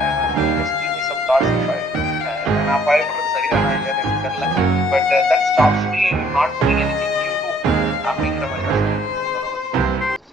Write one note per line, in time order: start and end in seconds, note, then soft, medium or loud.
0.00 0.36 G#5 loud
0.11 0.36 C#2 medium
0.17 0.24 C2 medium
0.23 0.30 C#2 medium
0.29 0.36 D2 medium
0.36 0.59 D#2 loud
0.36 0.59 D#2 medium
0.36 0.59 D#3 medium
0.36 0.58 G3 medium
0.36 0.59 A#3 medium
0.36 0.59 G4 medium
0.36 1.44 F5 loud
1.40 1.63 A#1 medium
1.40 1.64 A#1 medium
1.40 1.63 A#2 medium
1.40 1.63 D#3 medium
1.40 1.63 G3 medium
1.40 1.63 A#3 medium
1.40 1.63 G4 medium
1.40 1.96 D#5 medium
1.94 2.16 D#2 medium
1.94 2.16 D#3 medium
1.94 2.22 G5 loud
2.20 2.47 F5 medium
2.46 2.69 G#1 medium
2.46 2.69 G#2 medium
2.46 2.68 D#3 medium
2.46 2.69 G#3 medium
2.46 2.68 C4 medium
2.46 2.69 C4 medium
2.46 2.69 D#4 medium
2.46 2.69 G#4 medium
2.46 3.02 D#5 loud
3.01 3.53 A#5 loud
3.51 3.74 G#1 loud
3.51 3.74 G#1 medium
3.51 3.74 G#2 medium
3.51 3.73 F3 medium
3.51 3.74 G#3 medium
3.51 3.73 C4 medium
3.51 3.74 C4 medium
3.51 3.74 F4 medium
3.51 3.74 G#4 medium
3.51 4.29 G#5 loud
4.03 4.26 G#1 medium
4.03 4.25 G#2 medium
4.03 4.25 C4 medium
4.03 4.26 F4 medium
4.03 4.26 G#4 medium
4.30 4.59 G#5 loud
4.37 4.43 D#2 medium
4.44 4.50 E2 medium
4.51 4.57 F2 medium
4.55 4.78 F#1 loud
4.55 4.78 F#2 medium
4.55 4.78 C#3 medium
4.55 4.78 F#3 medium
4.55 4.78 A#3 medium
4.55 4.77 C#4 medium
4.55 4.77 F#4 medium
4.55 4.78 F#4 medium
4.55 4.77 A#4 medium
4.55 6.04 F#5 loud
5.58 5.81 G#1 loud
5.58 5.80 G#2 loud
5.58 5.80 D#3 medium
5.58 5.80 G#3 medium
5.58 5.80 C4 medium
5.58 5.80 F#4 medium
5.58 5.80 G#4 medium
6.04 6.13 C#5 medium
6.10 6.33 D#1 medium
6.10 6.32 D#2 medium
6.10 6.33 D#2 medium
6.10 6.32 C4 medium
6.10 6.32 F#4 medium
6.10 6.32 G#4 medium
6.10 6.63 C5 loud
6.61 6.83 C#2 loud
6.61 6.84 C#2 loud
6.61 6.83 C#3 loud
6.61 6.83 F3 medium
6.61 6.83 G#3 medium
6.61 6.83 C#4 medium
6.61 6.84 C#4 medium
6.61 6.84 F4 medium
6.61 6.84 G#4 loud
6.61 6.84 G#4 medium
6.61 7.65 D#5 loud
7.64 7.87 D#2 loud
7.64 7.87 D#3 medium
7.64 7.87 G#3 medium
7.64 7.87 C4 medium
7.64 7.87 D#4 medium
7.64 7.87 G#4 medium
7.64 7.88 G#4 medium
7.64 8.06 F5 medium
8.04 8.45 D#5 medium
8.17 8.40 D#2 medium
8.17 8.40 D#3 medium
8.17 8.39 C#4 medium
8.17 8.40 D#4 medium
8.17 8.40 G4 medium
8.43 8.69 F#1 medium
8.43 8.71 C#5 medium
8.50 8.57 F1 medium
8.57 8.64 F#1 medium
8.64 8.70 G1 medium
8.69 8.92 G#1 loud
8.69 8.92 G#2 medium
8.69 8.91 D#3 medium
8.69 8.92 G#3 medium
8.69 8.92 C4 medium
8.69 8.92 D#4 medium
8.69 8.92 G#4 medium
8.69 10.00 C5 medium
9.73 9.96 C2 loud
9.73 9.96 C2 medium
9.73 9.96 C3 medium
9.73 9.96 E3 medium
9.73 9.96 A#3 medium
9.73 9.96 C4 medium
9.73 9.96 E4 medium
9.73 9.97 G4 medium
9.73 9.96 A#4 medium
10.00 10.16 G4 medium
10.00 10.16 C5 medium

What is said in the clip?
Just give me some thoughts if I நான் பயப்படுறது சரிதானா இல்லையான்னு எனக்கு தெரியல. But that stops me not doing anything new அப்படிங்கிற மாதிரி தான் சார் எனக்கு சொல்ல வருது.